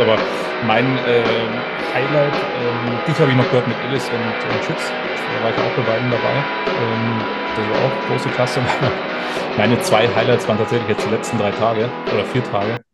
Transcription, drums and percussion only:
0.17 snare, tambourine, crash
0.44 tambourine, crash
0.71 kick, tambourine, crash
0.98 kick, tambourine, crash
1.25 snare, tambourine, crash
1.52 crash
1.79 kick, tambourine, crash
2.07 crash
2.33 snare, tambourine, crash
2.60 tambourine, crash
2.87 kick, crash
3.15 tambourine, crash
3.28 snare
3.41 snare, tambourine, crash
3.55 snare
3.69 tambourine, crash
3.95 kick, tambourine, crash
4.23 crash
4.49 snare, tambourine, crash
4.76 tambourine, crash
5.04 kick, crash
5.30 tambourine, crash
5.44 snare
5.56 snare, tambourine, crash
5.84 tambourine, crash
6.11 kick, tambourine, crash
6.39 crash
6.66 snare, tambourine, crash
6.93 tambourine, crash
7.20 kick, crash
7.46 tambourine, crash
7.61 snare
7.73 snare, tambourine, crash
7.88 snare
8.01 tambourine, crash
8.28 kick, tambourine, crash
8.56 crash
8.81 snare, tambourine, crash
9.08 tambourine, crash
9.35 kick, snare, tambourine
9.50 snare
9.63 snare, tambourine
9.77 snare
9.90 snare, tambourine
10.04 snare
10.16 snare, tambourine
10.30 snare
10.44 kick, closed hi-hat
10.71 closed hi-hat
10.98 snare, closed hi-hat
11.26 closed hi-hat
11.52 kick, closed hi-hat
11.80 kick, closed hi-hat
12.07 snare, closed hi-hat
12.34 closed hi-hat
12.61 kick, closed hi-hat

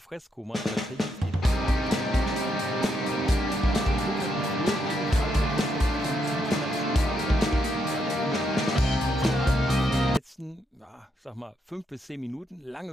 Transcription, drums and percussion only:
0.54 snare
0.66 snare
0.77 snare
1.00 snare
1.22 mid tom
1.34 mid tom
1.45 kick, closed hi-hat
1.68 kick, closed hi-hat
1.91 snare, closed hi-hat
2.14 kick, closed hi-hat
2.26 snare
2.36 closed hi-hat
2.59 closed hi-hat
2.83 snare, closed hi-hat
3.06 closed hi-hat
3.28 kick, closed hi-hat
3.52 closed hi-hat
3.63 kick
3.75 snare, closed hi-hat
3.86 kick
3.98 closed hi-hat
4.20 closed hi-hat
4.44 closed hi-hat
4.66 snare, closed hi-hat
4.90 closed hi-hat
5.12 kick, closed hi-hat
5.34 kick, closed hi-hat
5.58 snare, closed hi-hat
5.80 kick, closed hi-hat
6.04 closed hi-hat
6.27 closed hi-hat
6.51 snare, closed hi-hat
6.73 closed hi-hat
6.96 kick, closed hi-hat
7.19 closed hi-hat
7.30 kick
7.41 snare, closed hi-hat
7.53 kick
7.64 closed hi-hat
7.87 closed hi-hat
8.10 closed hi-hat
8.34 snare
8.57 snare
8.68 snare
8.78 kick, crash
9.01 closed hi-hat
9.24 snare, closed hi-hat
9.47 kick, closed hi-hat
9.70 closed hi-hat
9.92 closed hi-hat

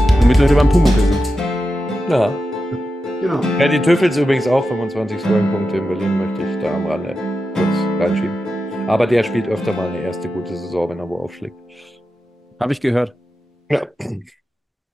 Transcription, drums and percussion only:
0.09 kick
0.21 kick, shaker
0.34 kick, shaker
0.48 shaker
0.60 kick
0.73 shaker
0.85 snare, shaker
0.99 shaker
1.11 snare
1.24 shaker

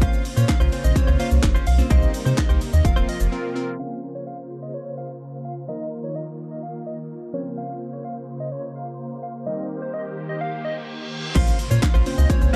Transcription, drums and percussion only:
0.02 kick, closed hi-hat, shaker
0.13 shaker
0.25 open hi-hat, shaker
0.37 shaker
0.48 kick, snare, clap, closed hi-hat, shaker
0.60 shaker
0.72 open hi-hat, shaker
0.84 shaker
0.96 kick, closed hi-hat, shaker
1.08 shaker
1.20 open hi-hat, shaker
1.31 shaker
1.43 kick, snare, clap, closed hi-hat, shaker
1.55 shaker
1.67 open hi-hat, shaker
1.79 shaker
1.90 kick, closed hi-hat, shaker
2.02 shaker
2.14 open hi-hat, shaker
2.26 shaker
2.37 kick, snare, clap, closed hi-hat, shaker
2.49 shaker
2.61 open hi-hat, shaker
2.73 shaker
2.85 kick, closed hi-hat, shaker
2.97 shaker
3.09 open hi-hat, shaker
3.20 shaker
11.35 kick, closed hi-hat, crash, shaker
11.47 shaker
11.59 open hi-hat, shaker
11.71 shaker
11.82 kick, snare, clap, closed hi-hat, shaker
11.94 shaker
12.06 open hi-hat, shaker
12.18 shaker
12.30 kick, closed hi-hat, shaker
12.42 shaker

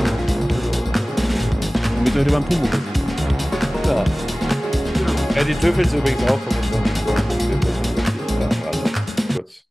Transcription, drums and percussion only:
0.06 snare, clap, closed hi-hat, tambourine
0.18 snare, tambourine, muted conga, high conga
0.28 kick, closed hi-hat, open hi-hat, tambourine
0.41 tambourine
0.50 kick, open hi-hat, tambourine, high conga
0.63 closed hi-hat, tambourine
0.73 closed hi-hat, open hi-hat, tambourine, muted conga
0.86 tambourine, high conga
0.95 snare, clap, closed hi-hat, tambourine
1.08 tambourine
1.17 snare, closed hi-hat, open hi-hat, tambourine
1.23 snare, closed hi-hat
1.29 snare, closed hi-hat, tambourine, muted conga, high conga
1.35 snare, closed hi-hat
1.40 closed hi-hat, tambourine
1.52 kick, tambourine
1.61 closed hi-hat, open hi-hat, tambourine, muted conga, high conga, low conga
1.74 snare, tambourine
1.84 snare, clap, closed hi-hat, tambourine
1.96 tambourine, high conga
2.06 snare, closed hi-hat, open hi-hat, tambourine
2.19 tambourine
2.29 kick, closed hi-hat, tambourine, high conga
2.41 tambourine
2.51 closed hi-hat, open hi-hat, tambourine
2.63 snare, tambourine, high conga
2.73 snare, clap, closed hi-hat, tambourine
2.86 tambourine
2.95 kick, closed hi-hat, open hi-hat, tambourine
3.08 snare, tambourine, high conga
3.18 closed hi-hat, tambourine
3.30 kick, tambourine
3.39 closed hi-hat, open hi-hat, tambourine, high conga, low conga
3.52 snare, tambourine, muted conga
3.62 snare, clap, closed hi-hat, tambourine
3.74 snare, tambourine, muted conga, high conga
3.84 kick, closed hi-hat, open hi-hat, tambourine
3.97 tambourine
4.06 kick, open hi-hat, tambourine, high conga
4.19 closed hi-hat, tambourine
4.28 closed hi-hat, open hi-hat, tambourine, muted conga
4.41 snare, tambourine, high conga
4.51 snare, clap, closed hi-hat, tambourine
4.63 tambourine
4.73 kick, closed hi-hat, open hi-hat, tambourine
4.85 snare, tambourine, muted conga, high conga
4.95 snare, closed hi-hat, tambourine
5.07 snare, closed hi-hat, tambourine
5.17 closed hi-hat, open hi-hat, tambourine, muted conga, high conga, low conga
5.30 snare, tambourine
5.40 clap, closed hi-hat, tambourine
5.52 closed hi-hat, tambourine, high conga
5.62 kick, closed hi-hat, open hi-hat, tambourine
5.74 tambourine
5.84 kick, closed hi-hat, tambourine, high conga
5.97 tambourine
6.06 closed hi-hat, open hi-hat, tambourine
6.18 snare, tambourine, high conga
6.28 snare, clap, closed hi-hat, tambourine
6.41 tambourine
6.50 snare, open hi-hat, tambourine
6.63 closed hi-hat, tambourine, high conga
6.72 closed hi-hat, tambourine
6.85 snare, tambourine
6.95 closed hi-hat, open hi-hat, tambourine, high conga, low conga
7.07 closed hi-hat, tambourine, muted conga
7.17 snare, clap, tambourine
7.30 closed hi-hat, tambourine, muted conga, high conga
7.40 closed hi-hat, open hi-hat, tambourine
7.52 tambourine
7.62 kick, open hi-hat, tambourine, high conga
7.74 closed hi-hat, tambourine
7.84 closed hi-hat, open hi-hat, tambourine, muted conga
7.96 snare, tambourine, high conga
8.06 snare, clap, closed hi-hat, tambourine
8.19 tambourine
8.28 open hi-hat, tambourine
8.41 tambourine, muted conga, high conga
8.51 snare, closed hi-hat, tambourine
8.63 tambourine
8.72 closed hi-hat, open hi-hat, tambourine, muted conga, high conga, low conga
8.85 snare, closed hi-hat, tambourine
8.95 clap, tambourine
9.07 closed hi-hat, tambourine, high conga
9.17 snare, closed hi-hat, open hi-hat, tambourine
9.29 snare, closed hi-hat, tambourine

